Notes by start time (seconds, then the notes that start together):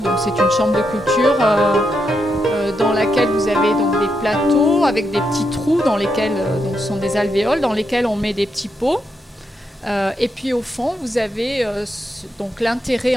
0.05 A#2 F4 G#4
0.38 C5 D#5
0.74 F2 A#4 D5
1.07 G#4 C5
1.24 A#4 D5
1.40 D#3 A#4 D#5
1.57 G#4 C5
1.74 F4 G#4
1.92 D4 F4
2.08 G#2 C4 D#4
2.44 G4 A#4
2.80 G2 D#4 G#4
2.99 D4 F4
3.17 D#4 G4
3.54 F2 D4 F4
3.93 F4 G#4
4.33 G2 D4 G4
5.14 B2 D4 F4
5.79 C4 D#4
6.04 G#2 B3 D4
6.45 C3
6.73 G3
7.02 C4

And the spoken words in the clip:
donc c'est une chambre de culture euh, dans laquelle vous avez donc des plateaux avec des petits trous dans lesquels, euh, donc ce sont des alvéoles, dans lesquels on met des petits pots. Euh, et puis au fond, vous avez euh, donc l'intérêt